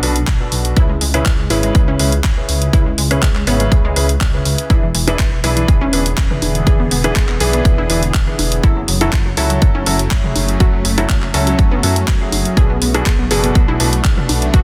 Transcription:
Already playing: D4
0.03 B1 B2 D4 F#4 A4 B4, open hi-hat
0.16 closed hi-hat
0.27 kick, clap, closed hi-hat
0.40 B2 D4 F#4 A4 B4
0.52 B1, open hi-hat
0.65 closed hi-hat
0.77 C#3 C#4 E4 G#4 B4, kick, closed hi-hat
0.89 G#3
1.01 C#2 G#3, open hi-hat
1.14 C#3 C#4 E4 G#4 B4, closed hi-hat
1.26 G#3, kick, clap, closed hi-hat
1.39 G#3
1.50 G#1 C#3 C#4 E4 G#4 B4, open hi-hat
1.63 G#3, closed hi-hat
1.75 C#2 C#3 G#3 C#4 E4 G#4 B4, kick, closed hi-hat
1.88 C#4
1.99 C#2 C#3 C#4 E4 G#4 B4, open hi-hat
2.12 closed hi-hat
2.24 kick, clap, closed hi-hat
2.37 C#3 C#4 E4 G#4 B4
2.49 C#2, open hi-hat
2.62 closed hi-hat
2.73 C#3 C#4 E4 G#4 B4, kick, closed hi-hat
2.86 G#3
2.98 C#2 G#3, open hi-hat
3.11 C#3 C#4 E4 G#4 B4, closed hi-hat
3.22 G#3, kick, clap, closed hi-hat
3.35 G#3, clap
3.47 G#1 C#3 B3 C#4 E4 G#4 B4, open hi-hat
3.60 G#3, closed hi-hat
3.72 C#2 C#3 G#3 C#4 E4 G#4 B4, kick, closed hi-hat
3.85 G#3
3.96 C#2 C#3 C#4 E4 G#4 B4, open hi-hat
4.09 closed hi-hat
4.21 kick, clap, closed hi-hat
4.34 C#3 C#4 E4 G#4 B4
4.45 C#2, open hi-hat
4.58 closed hi-hat
4.70 E1 D3 E3 B3 D4 E4 G#4 B4, kick, closed hi-hat
4.83 E3
4.95 E1 E3, open hi-hat
5.07 E3 D4 E4 G#4 B4, closed hi-hat, high conga
5.19 E1 E3, kick, clap, closed hi-hat
5.32 E3
5.44 B1 E3 D4 E4 G#4 B4, open hi-hat
5.57 E3, closed hi-hat
5.68 E3 D4 E4 G#4 B4, kick, closed hi-hat
5.81 C#4, high conga
5.93 E1 E3 D4 E4 G#4 B4, open hi-hat
6.06 closed hi-hat
6.17 kick, clap, closed hi-hat
6.30 E3 D4 E4 G#4 B4, mid tom
6.42 E1, open hi-hat, high conga
6.55 closed hi-hat
6.67 E1 E3 D4 E4 G#4 B4, kick, closed hi-hat
6.80 B3
6.91 E1 B3, open hi-hat
7.04 E3 D4 E4 G#4 B4, closed hi-hat, high conga
7.16 E1 B3, kick, clap, closed hi-hat
7.29 B3, clap
7.40 B1 E3 D4 E4 G#4 B4, open hi-hat
7.53 B3, closed hi-hat
7.65 E1 E3 B3 D4 E4 G#4 B4, kick, closed hi-hat
7.78 E4, high conga
7.90 E1 E3 D4 E4 G#4 B4, open hi-hat
8.03 closed hi-hat
8.14 kick, clap, closed hi-hat
8.27 E3 D4 E4 G#4 B4
8.39 E1, open hi-hat, high conga
8.52 closed hi-hat
8.63 F#3 A3 C#4 E4 F#4 A4, kick, closed hi-hat
8.77 F#3
8.88 F#1 F#3, open hi-hat
9.01 F#3 C#4 E4 F#4 A4, closed hi-hat, high conga
9.13 F#1 F#3, kick, clap, closed hi-hat
9.26 F#3
9.37 C#2 F#3 C#4 E4 F#4 A4, open hi-hat
9.50 F#3, closed hi-hat
9.62 F#1 F#3 C#4 E4 F#4 A4, kick, closed hi-hat
9.75 C#4, high conga
9.86 F#1 F#3 C#4 E4 F#4 A4, open hi-hat
9.99 closed hi-hat
10.11 kick, clap, closed hi-hat
10.24 F#3 C#4 E4 F#4 G#4, mid tom
10.36 F#1, open hi-hat, high conga
10.48 closed hi-hat
10.60 F#3 C#4 E4 F#4 A4, kick, closed hi-hat
10.73 F#3
10.85 F#1 F#3, open hi-hat
10.98 F#3 C#4 E4 F#4 A4, closed hi-hat, high conga
11.09 F#1 F#3, kick, clap, closed hi-hat
11.22 F#3, clap
11.34 C#2 F#3 C#4 E4 F#4 A4, open hi-hat
11.47 F#3, closed hi-hat
11.59 F#1 F#3 C#4 E4 F#4 A4, kick, closed hi-hat
11.71 B3, high conga
11.83 F#2 F#3 C#4 E4 F#4 A4, open hi-hat
11.96 closed hi-hat
12.08 F#2, kick, clap, closed hi-hat
12.21 F#3 C#4 E4 F#4 G#4
12.32 F#1, open hi-hat, high conga
12.45 closed hi-hat
12.57 B1 B2 A3 B3 D4 F#4 G#4 A4 B4, kick, closed hi-hat
12.70 B3
12.82 B1 B3, open hi-hat
12.94 B2 D4 F#4 G#4 A4 B4, closed hi-hat, high conga
13.06 B1 B3, kick, clap, closed hi-hat
13.19 B3
13.31 F#1 B2 D4 F#4 G#4 A4 B4, open hi-hat
13.44 B3, closed hi-hat
13.55 B1 B2 B3 D4 F#4 A4 B4, kick, closed hi-hat
13.68 E4, high conga
13.80 B1 B2 D4 F#4 A4 B4, open hi-hat
13.93 closed hi-hat
14.04 kick, clap, closed hi-hat
14.17 B2 D4 F#4 A4 B4, mid tom
14.29 B1, open hi-hat, high conga
14.42 closed hi-hat
14.54 B2 D4 F#4 A4 B4, kick, closed hi-hat

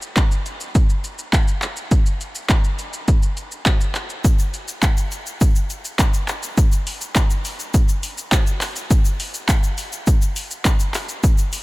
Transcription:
0.02 shaker
0.17 kick, clap, closed hi-hat, shaker
0.31 shaker
0.46 closed hi-hat, shaker
0.60 shaker
0.75 kick, closed hi-hat, shaker
0.90 shaker
1.04 closed hi-hat, shaker
1.19 shaker
1.33 kick, clap, closed hi-hat, shaker
1.48 shaker
1.62 clap, closed hi-hat, shaker
1.77 shaker
1.91 kick, closed hi-hat, shaker
2.06 shaker
2.21 closed hi-hat, shaker
2.35 shaker
2.50 kick, clap, closed hi-hat, shaker
2.64 shaker
2.79 closed hi-hat, shaker
2.93 shaker
3.08 kick, closed hi-hat, shaker
3.23 shaker
3.37 closed hi-hat, shaker
3.52 shaker
3.66 kick, clap, closed hi-hat, shaker
3.81 shaker
3.95 clap, closed hi-hat, shaker
4.10 shaker
4.24 kick, closed hi-hat, shaker
4.39 shaker
4.54 closed hi-hat, shaker
4.68 shaker
4.82 kick, clap, closed hi-hat, shaker
4.97 shaker
5.11 closed hi-hat, shaker
5.26 shaker
5.41 kick, closed hi-hat, shaker
5.56 shaker
5.70 closed hi-hat, shaker
5.85 shaker
5.99 kick, clap, closed hi-hat, shaker
6.14 shaker
6.28 clap, closed hi-hat, shaker
6.43 shaker
6.58 kick, closed hi-hat, shaker
6.72 shaker
6.87 open hi-hat, shaker
7.01 shaker
7.16 kick, clap, closed hi-hat, shaker
7.30 shaker
7.45 open hi-hat, shaker
7.59 shaker
7.74 kick, closed hi-hat, shaker
7.89 shaker
8.03 open hi-hat, shaker
8.18 shaker
8.32 kick, clap, closed hi-hat, shaker
8.47 shaker
8.61 clap, open hi-hat, shaker
8.76 shaker
8.91 kick, closed hi-hat, shaker
9.05 shaker
9.20 open hi-hat, shaker
9.34 shaker
9.49 kick, clap, closed hi-hat, shaker
9.63 shaker
9.78 open hi-hat, shaker
9.92 shaker
10.07 kick, closed hi-hat, shaker
10.22 shaker
10.36 open hi-hat, shaker
10.51 shaker
10.65 kick, clap, closed hi-hat, shaker
10.80 shaker
10.94 clap, open hi-hat, shaker
11.09 shaker
11.23 kick, closed hi-hat, shaker
11.38 shaker
11.52 open hi-hat, shaker

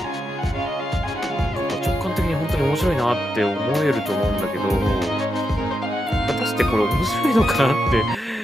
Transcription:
0.00 C#3 G#3 F4 G#4
0.04 C#3 G#5
0.26 G#3 F4 G#4
0.39 F#5
0.52 C#3 G#3 C#4 F4 G#4 F5
0.67 D#5
0.76 G#3 F4 G#4 F5
1.03 C#3 G#3 F4 G#4 G#5
1.18 F#5
1.29 G#3 F4 G#4 F5
1.54 C#3 G#3 C#4 F4 G#4 C#5
1.69 D#5
1.80 G#3 F4 G#4 F5
2.04 G#2 G#3 D#4 G#4 C5
2.29 G#3 D#4 G#4 C#5
2.44 D#5
2.55 G#2 G#3 D#4 G#4 A#4
2.79 G#3 D#4 G#4 C5
2.93 C#5
3.05 G2 C#4 D#4 A#4 D#5
3.31 C#4 D#4 A#4
3.40 F5
3.55 G2 C#4 D#4 A#4 D#5
3.69 C#5
3.80 C#4 D#4 A#4
3.95 F5
4.05 G#2 C4 D#4 G#4 D#5
4.31 C4 D#4 G#4
4.40 C#5
4.56 G#2 C4 D#4 G#4 C5
4.69 A#4
4.80 C4 D#4 G#4 C5
5.06 G#2 C4 D#4 G#4 D#5
5.20 C#5
5.31 C4 D#4 G#4 C5
5.57 G#2 C4 D#4 G#4 A#4
5.70 C5
5.81 C4 D#4 G#4 F5
5.92 F#5
6.06 A2 C4 D#4 F4 F5
6.40 F6
6.57 D#4 F4 D#6
6.70 C#6
6.80 C6
7.07 A#2 A#3 C#4 C#6
7.42 D#6
7.57 C#4 F4 C#6
7.92 C6
8.08 C4 D#4 F#4 A#5

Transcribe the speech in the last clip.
なんかこう直感的に本当に面白いなって思えると思うんだけど、果たしてこれ面白いのかなって